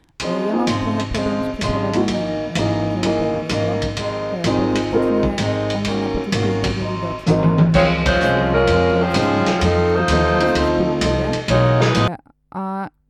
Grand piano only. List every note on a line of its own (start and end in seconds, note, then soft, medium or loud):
0.52 0.66 C4 soft
0.52 0.66 D#4 soft
0.52 0.67 F4 soft
0.52 0.67 G#4 medium
1.94 2.08 A#3 soft
1.94 2.08 D#4 soft
1.94 2.08 E4 soft
1.94 2.09 F#4 medium
2.57 3.02 A#3 soft
2.57 3.02 D#4 soft
2.57 3.03 E4 soft
2.57 3.03 G#4 soft
3.03 3.32 A#3 soft
3.03 3.33 D#4 soft
3.03 3.33 E4 soft
3.03 3.33 G#4 medium
4.45 4.91 C4 soft
4.45 4.91 D#4 soft
4.45 4.91 F4 soft
4.45 4.92 G#4 medium
4.92 5.21 C4 medium
4.92 5.21 D#4 medium
4.92 5.22 F4 soft
4.92 5.22 A#4 medium
7.27 7.56 C4 soft
7.27 7.56 D#4 soft
7.27 7.57 F#4 soft
7.27 7.57 A#4 soft
9.15 9.43 G#3 medium
9.15 9.44 C4 soft
9.15 9.44 C#4 soft
9.15 9.44 D#4 soft
9.15 9.44 F4 medium
10.40 10.99 A3 medium
10.40 11.00 C4 medium
10.40 11.00 D#4 medium
10.40 11.00 F4 medium